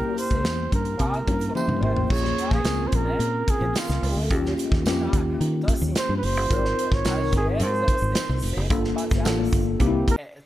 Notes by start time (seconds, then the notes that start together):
Already playing: A#3 C#4 E4 G4 A#4
0.18 C5, closed hi-hat
0.30 C#2, kick, closed hi-hat
0.44 E2, snare, tambourine
0.72 G2 A#4, kick, closed hi-hat
0.85 closed hi-hat
0.99 C3, kick, closed hi-hat
1.14 closed hi-hat
1.27 G2 A#3 C#4 E4 A#4, kick, closed hi-hat
1.41 closed hi-hat
1.55 A#3 C#4 E4 G4 C5 E5, high tom, tambourine
1.68 G2, mid tom
1.81 G#1 C5 G5, mid tom
1.96 A1, floor tom
2.10 A#1 A#3 C#4 F4 G#4 C#5, kick, crash
2.25 snare
2.38 closed hi-hat
2.51 A#1 G#4, kick, snare
2.64 C#2 C4 C#4 F4 A#4, snare, closed hi-hat, tambourine
2.87 C5
2.92 A#1 A#4, kick, closed hi-hat
3.19 A#2, closed hi-hat
3.48 G#4, kick, closed hi-hat
3.61 A#1
3.75 F4, snare, closed hi-hat, tambourine
3.89 C#2, snare
4.03 C#2, open hi-hat
4.16 D2
4.30 D#2 A#3 C#4 F4 G4, kick, closed hi-hat
4.46 snare
4.59 closed hi-hat
4.72 D#2, kick, snare
4.85 F2 A#3 C#4 F4 G4, snare, closed hi-hat, tambourine
5.13 D#2, kick, closed hi-hat
5.41 D#3, closed hi-hat
5.68 kick, closed hi-hat
5.82 D#2
5.95 C5, snare, closed hi-hat, tambourine
6.09 G2
6.17 B4
6.23 F#1 C5, open hi-hat
6.37 G1
6.51 G#1 C4 D#4 F4 A#4, kick, closed hi-hat
6.65 snare
6.79 closed hi-hat
6.92 G#1 C#5, kick, snare
7.05 C2 C4 D#4 F4 A#4, snare, closed hi-hat, tambourine
7.32 G#1 G#4, kick, closed hi-hat
7.60 G#2 C5, closed hi-hat
7.88 kick, closed hi-hat
8.02 G#1
8.15 snare, closed hi-hat, tambourine
8.29 C2
8.42 F1, open hi-hat
8.57 F#1
8.70 G1 A#3 D4 F4 A4, kick, closed hi-hat
8.84 snare
8.98 closed hi-hat
9.11 G1, kick, snare
9.25 A1 A#3 D4 F4 A4, snare, closed hi-hat, tambourine
9.53 G1, kick, closed hi-hat
9.80 C2 A#3 C4 D#4 G4, kick, closed hi-hat
9.87 E4
10.08 A#4, kick, closed hi-hat